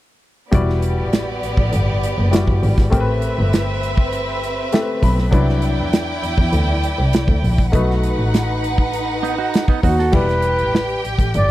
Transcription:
0.51 0.90 E1 medium
0.51 2.29 G3 medium
0.51 2.88 B3 medium
0.51 2.29 E4 medium
0.51 2.30 F#4 medium
0.51 2.88 G4 medium
0.51 2.88 D5 medium
0.51 2.30 D5 medium
0.51 kick loud
0.51 closed hi-hat medium
0.70 snare soft
0.82 closed hi-hat medium
0.99 1.10 A1 soft
1.13 snare medium
1.13 closed hi-hat medium
1.43 1.54 A1 soft
1.43 closed hi-hat medium
1.57 1.70 A1 medium
1.57 kick medium
1.73 1.98 G1 medium
1.73 closed hi-hat medium
2.03 closed hi-hat medium
2.18 2.30 F#1 medium
2.31 2.92 G3 soft
2.31 2.92 E4 soft
2.31 2.92 F#4 soft
2.31 2.93 D5 soft
2.31 snare loud
2.31 closed hi-hat medium
2.47 2.60 G1 medium
2.47 kick medium
2.63 2.88 G#1 medium
2.63 open hi-hat medium
2.78 kick medium
2.78 snare soft
2.90 3.18 A1 medium
2.90 4.68 A3 medium
2.90 4.69 C4 medium
2.90 5.29 C4 medium
2.90 4.69 G4 medium
2.90 2.99 A#4 medium
2.90 5.29 B4 medium
2.90 5.29 E5 medium
2.90 kick loud
2.90 closed hi-hat medium
3.00 4.73 B4 medium
3.22 closed hi-hat medium
3.39 4.54 G1 medium
3.53 snare medium
3.53 closed hi-hat medium
3.83 closed hi-hat medium
3.97 kick medium
4.13 closed hi-hat medium
4.44 closed hi-hat medium
4.72 5.33 A3 soft
4.72 5.33 C4 soft
4.72 5.33 G4 soft
4.72 4.80 A4 soft
4.72 5.01 E5 medium
4.72 snare medium
4.72 closed hi-hat medium
4.81 5.32 B4 medium
5.03 5.28 B1 medium
5.03 5.31 B5 medium
5.03 kick medium
5.03 open hi-hat medium
5.18 snare soft
5.31 5.70 C2 loud
5.31 7.68 F#3 medium
5.31 7.69 D4 medium
5.31 7.69 E4 medium
5.31 7.70 B4 medium
5.31 7.69 D5 medium
5.31 7.69 G5 medium
5.31 kick loud
5.31 closed hi-hat medium
5.49 snare soft
5.62 closed hi-hat medium
5.79 5.90 E2 soft
5.93 snare medium
5.93 closed hi-hat medium
6.23 6.34 E2 soft
6.23 closed hi-hat medium
6.38 6.51 E2 medium
6.38 kick medium
6.53 6.78 D2 medium
6.53 closed hi-hat medium
6.84 closed hi-hat medium
6.99 7.11 C2 medium
7.13 snare loud
7.13 closed hi-hat medium
7.28 7.41 D2 medium
7.28 kick medium
7.43 7.68 A#1 medium
7.43 open hi-hat medium
7.58 kick medium
7.71 7.98 B1 medium
7.71 10.09 A3 medium
7.71 10.09 D#4 medium
7.71 10.10 F#4 medium
7.71 10.09 B4 medium
7.71 10.11 B4 medium
7.71 10.09 F#5 medium
7.71 kick loud
7.71 closed hi-hat medium
7.91 snare soft
8.03 closed hi-hat medium
8.18 9.34 A1 medium
8.34 snare medium
8.34 closed hi-hat medium
8.64 closed hi-hat medium
8.78 kick medium
8.93 closed hi-hat medium
9.23 9.38 B3 soft
9.23 9.38 D#4 medium
9.23 closed hi-hat medium
9.38 9.67 D#4 medium
9.38 9.67 F#4 medium
9.54 snare medium
9.54 closed hi-hat medium
9.68 9.83 B3 medium
9.68 9.83 D#4 medium
9.68 kick medium
9.83 10.09 D#2 medium
9.83 9.98 D#4 medium
9.83 9.98 F#4 medium
9.83 10.16 F#4 medium
9.83 kick medium
9.83 open hi-hat medium
9.99 10.28 F#4 soft
9.99 10.28 A4 medium
9.99 snare soft
10.12 10.51 E1 medium
10.12 11.51 G3 medium
10.12 11.51 E4 medium
10.12 11.51 G4 medium
10.12 11.04 B4 medium
10.12 11.51 D5 medium
10.12 11.51 G5 medium
10.12 kick loud
10.12 crash medium
10.29 snare soft
10.29 closed hi-hat soft
10.42 closed hi-hat medium
10.58 10.71 A1 soft
10.58 closed hi-hat soft
10.75 snare medium
10.89 closed hi-hat soft
11.05 11.16 A1 soft
11.05 closed hi-hat medium
11.19 11.31 A1 medium
11.19 kick medium
11.19 closed hi-hat soft
11.34 11.51 G1 medium
11.34 11.51 D5 medium
11.34 closed hi-hat medium

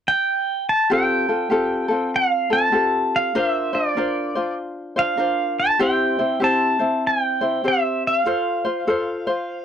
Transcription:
0.08 0.69 G5 medium
0.69 0.92 A5 medium
0.90 1.29 C4 medium
0.90 1.28 F4 medium
0.90 1.29 G4 medium
0.90 1.27 A4 medium
0.90 2.11 G5 medium
1.28 1.49 C4 soft
1.28 1.50 F4 soft
1.28 1.50 A4 soft
1.50 1.90 C4 soft
1.50 1.89 F4 medium
1.50 1.90 G4 medium
1.50 1.87 A4 medium
1.88 2.52 C4 soft
1.88 2.51 F4 soft
1.88 2.49 A4 medium
2.16 2.55 F5 medium
2.50 2.71 C4 soft
2.50 2.72 F4 soft
2.50 2.73 A4 soft
2.50 3.16 A5 loud
2.72 3.35 C4 medium
2.72 3.35 F4 soft
2.72 3.35 G4 medium
2.72 3.35 A4 medium
3.16 3.38 F5 medium
3.35 3.74 D4 medium
3.35 3.73 F4 medium
3.35 3.74 A#4 medium
3.35 3.72 C5 medium
3.35 3.77 E5 medium
3.73 3.96 D4 soft
3.73 3.97 F4 soft
3.73 3.96 C5 medium
3.73 4.54 D5 medium
3.97 4.36 D4 medium
3.97 4.36 F4 medium
3.97 4.36 A#4 medium
3.97 4.34 C5 medium
4.35 4.97 D4 soft
4.35 4.96 F4 soft
4.35 4.96 C5 soft
4.96 5.17 D4 soft
4.96 5.18 F4 soft
4.96 5.18 C5 soft
4.96 5.61 F5 medium
5.17 5.80 D4 medium
5.17 5.80 F4 medium
5.17 5.79 A#4 medium
5.17 5.80 C5 medium
5.60 5.82 A5 medium
5.79 6.19 C4 medium
5.79 6.18 E4 medium
5.79 6.19 G4 medium
5.79 6.17 C5 medium
5.79 6.44 G5 medium
6.19 6.40 C4 soft
6.19 6.40 E4 soft
6.19 6.41 C5 soft
6.40 6.80 C4 medium
6.40 6.79 E4 medium
6.40 6.79 G4 medium
6.40 6.78 C5 medium
6.40 7.06 A5 medium
6.79 7.42 C4 soft
6.79 7.42 E4 soft
6.79 7.41 C5 soft
7.07 7.68 G5 medium
7.41 7.63 C4 soft
7.41 7.63 E4 soft
7.41 7.64 C5 soft
7.64 8.26 C4 medium
7.64 8.25 G4 soft
7.64 8.27 C5 medium
7.68 8.03 E5 medium
8.07 9.64 F5 medium
8.26 8.65 F4 medium
8.26 8.65 A4 medium
8.26 8.63 C5 medium
8.65 8.87 F4 soft
8.65 8.87 C5 medium
8.87 9.27 F4 medium
8.87 9.27 A4 medium
8.87 9.26 C5 medium
9.27 9.64 F4 soft
9.27 9.64 C5 medium

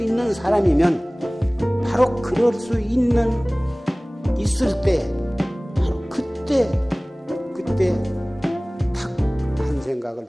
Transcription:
0.00 0.63 D2 loud
0.00 1.56 D3 medium
0.00 1.56 F3 medium
0.00 0.91 C4 medium
0.00 1.57 C4 medium
0.00 0.93 F4 medium
0.00 0.93 A4 medium
0.00 0.92 E5 medium
0.00 1.57 E5 medium
0.07 0.44 G4 medium
0.07 closed hi-hat medium
0.45 1.56 F4 medium
0.45 closed hi-hat medium
0.66 kick medium
0.83 finger snap medium
0.83 snare loud
0.83 closed hi-hat medium
1.20 1.57 C4 medium
1.20 1.58 F4 medium
1.20 1.58 E5 medium
1.20 snare soft
1.20 closed hi-hat medium
1.24 1.59 A4 medium
1.42 kick medium
1.58 2.32 G1 loud
1.58 3.10 G3 medium
1.58 1.76 A#3 medium
1.58 3.10 A#3 medium
1.58 1.77 C4 medium
1.58 4.60 C4 medium
1.58 3.10 F4 medium
1.58 1.77 F4 medium
1.58 2.31 A#4 loud
1.58 closed hi-hat medium
1.63 1.78 A4 medium
1.80 2.63 A#3 medium
1.80 2.63 C4 medium
1.80 2.64 F4 medium
1.84 2.65 A#4 medium
1.97 closed hi-hat medium
2.17 closed hi-hat soft
2.31 2.36 G#4 medium
2.31 closed hi-hat medium
2.36 3.14 A4 medium
2.36 finger snap medium
2.36 snare loud
2.72 3.08 B1 medium
2.72 kick loud
2.72 closed hi-hat medium
3.10 3.66 C2 loud
3.10 4.62 E3 medium
3.10 3.83 A#3 medium
3.10 4.62 A#3 medium
3.10 3.83 D4 medium
3.10 4.62 D4 medium
3.10 3.84 E4 medium
3.10 kick loud
3.10 closed hi-hat medium
3.14 3.45 A#4 medium
3.14 3.85 A#4 medium
3.31 closed hi-hat medium
3.45 3.50 B4 medium
3.45 closed hi-hat medium
3.51 4.65 C5 medium
3.86 finger snap medium
3.86 snare loud
3.86 closed hi-hat medium
4.24 4.60 A#3 medium
4.24 4.61 D4 medium
4.24 4.62 E4 medium
4.24 kick medium
4.24 closed hi-hat medium
4.28 4.63 C5 medium
4.45 kick loud
4.61 5.35 A#1 loud
4.61 7.64 D3 medium
4.61 7.64 F3 medium
4.61 5.76 G3 medium
4.61 5.76 A#3 medium
4.61 4.79 C4 medium
4.61 4.80 D4 medium
4.61 5.76 F4 medium
4.61 4.81 F4 medium
4.61 closed hi-hat medium
4.66 4.81 G4 medium
4.66 5.41 D5 loud
4.83 5.66 C4 medium
4.83 5.67 D4 medium
4.83 5.68 F4 medium
4.83 kick medium
4.87 5.69 A#4 medium
5.00 closed hi-hat medium
5.38 6.12 C5 medium
5.38 finger snap medium
5.38 snare loud
5.38 closed hi-hat medium
5.75 6.70 D2 medium
5.75 6.99 C4 medium
5.75 7.65 C4 medium
5.75 6.99 E4 medium
5.75 7.00 F4 medium
5.75 7.65 E5 medium
5.75 kick loud
5.75 closed hi-hat medium
5.79 5.86 G4 medium
5.86 7.04 A4 medium
6.14 6.88 A4 medium
6.14 closed hi-hat medium
6.35 closed hi-hat medium
6.53 closed hi-hat medium
6.73 kick medium
6.91 finger snap medium
6.91 snare loud
6.91 closed hi-hat medium
7.27 7.64 C4 medium
7.27 7.65 E4 medium
7.27 7.66 F4 medium
7.27 closed hi-hat medium
7.32 7.66 C5 loud
7.65 8.39 G1 loud
7.65 9.17 G3 medium
7.65 7.83 A#3 medium
7.65 9.87 A#3 medium
7.65 7.84 C4 medium
7.65 9.87 C4 medium
7.65 9.17 F4 medium
7.65 7.84 F4 medium
7.65 closed hi-hat medium
7.70 7.85 A4 loud
7.87 8.70 A#3 medium
7.87 8.71 C4 medium
7.87 8.72 F4 medium
7.91 8.72 A4 medium
8.05 closed hi-hat medium
8.42 9.21 F4 medium
8.42 finger snap medium
8.42 snare loud
8.42 closed hi-hat medium
8.79 9.16 B1 medium
8.79 kick loud
8.79 closed hi-hat medium
9.18 9.74 C2 loud
9.18 9.87 E3 medium
9.18 9.87 A#3 medium
9.18 9.87 D4 medium
9.18 9.87 E4 medium
9.18 9.59 G4 loud
9.18 kick loud
9.18 closed hi-hat medium
9.22 9.87 A4 medium
9.39 closed hi-hat soft
9.57 9.69 A4 medium
9.57 closed hi-hat medium

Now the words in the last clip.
있는 사람이면 바로 그럴 수 있는 있을 때 바로 그때 그때 탁한 생각을